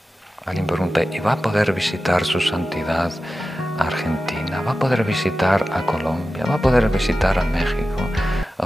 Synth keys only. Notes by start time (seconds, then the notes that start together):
0.53 D#3
0.72 A#3
0.91 D#4
1.10 D#5
1.29 D#3
1.48 A#3
1.67 A#3
1.87 F#3
2.06 D#3
2.25 A#3
2.44 D#4
2.63 D#5
2.82 D#3
3.01 A#3
3.20 A#3
3.39 F#3
3.58 D#3
3.78 A#3
3.97 D#4
4.16 D#5
4.35 D#3
4.54 A#3
4.73 A#3
4.92 F#3
5.11 D#3
5.31 A#3
5.50 D#4
5.69 D#5
5.88 D#3
6.07 A#3
6.26 A#3
6.45 F#3
6.64 D#3
6.83 A#3
7.02 D#4
7.21 D#5
7.41 D#3
7.60 A#3
7.79 A#3
7.98 F#3
8.17 D#3
8.36 A#3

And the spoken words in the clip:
Alguien pregunta, ¿y va a poder visitar su santidad Argentina? ¿Va a poder visitar a Colombia? ¿Va a poder visitar a México, a